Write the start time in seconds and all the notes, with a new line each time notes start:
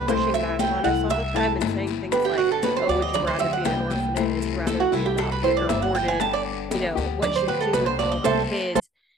Already playing: C2
0.07 C3 E3 A3 C4 E4 C5, high bongo, high conga, long guiro, maracas
0.33 E5, high bongo, high conga, maracas
0.58 E3 A3 C4 E4 G5, high bongo, high conga, short guiro, maracas
0.83 C2 E3 A3 C4 E4 F#5, high bongo, high conga, short guiro, maracas
1.09 E5, muted nylon-string guitar stroke, high bongo, high conga, long guiro, maracas
1.34 E3 A3 C4 E4 A5, high bongo, high conga
1.60 G1 E3 A3 C4 E4, high bongo, low bongo, high conga, short guiro, maracas
1.87 high conga, short guiro, maracas
2.11 D3 G3 B3 G4 B4, high bongo, high conga, long guiro, maracas
2.25 G4
2.38 F#4, high conga
2.52 A4
2.62 D3 G3 B3 G4 B4, high bongo, high conga, short guiro, maracas
2.76 C5
2.87 D2 G3 B3 G4 D5, high conga, short guiro, maracas
3.02 D#5
3.14 D5, muted nylon-string guitar stroke, high bongo, high conga, low conga, long guiro, maracas
3.27 C5
3.38 G3 B3 G4 E5, high conga, low conga, maracas
3.53 F#5
3.64 C2 D3 G3 B3 G4 G5, high bongo, low bongo, high conga, short guiro, maracas
3.90 high conga, short guiro, maracas
4.16 C3 E3 A3 C4 E4, high bongo, high conga, long guiro, maracas
4.42 high bongo, high conga, maracas
4.66 E3 A3 C4 E4 A4, high bongo, high conga, short guiro, maracas
4.80 F#4
4.91 C2 E3 A3 C4 E4, high conga, short guiro, maracas
5.06 G4
5.17 A4, muted nylon-string guitar stroke, high bongo, high conga, long guiro, maracas
5.32 B4
5.43 E3 A3 C4 E4 C5, high bongo, high conga
5.57 D5
5.69 G1 E3 A3 C4 E4 E5, high bongo, low bongo, high conga, short guiro, maracas
5.82 F#5
5.95 G5, high conga, short guiro, maracas
6.08 G#5
6.20 D3 G3 B3 G4 A5, high bongo, high conga, long guiro, maracas
6.34 D5
6.45 high conga
6.70 D3 G3 B3 G4, high bongo, high conga, short guiro, maracas
6.95 D2 G3 B3 G4, high conga, short guiro, maracas
7.22 D5, muted nylon-string guitar stroke, high bongo, high conga, low conga, long guiro, maracas
7.36 C5
7.48 G3 B3 G4 B4, high conga
7.61 A4
7.73 C2 D3 G3 B3 G4 B4, high bongo, low bongo, high conga, short guiro, maracas
7.86 C5
7.99 D5, high conga, short guiro, maracas
8.12 D#5
8.24 C2 G3 A3 C4 A4 C5 E5, low bongo, high conga, long guiro, maracas
8.75 C2 G3 A3 C4 A4 C5 E5, low bongo, high conga, long guiro, maracas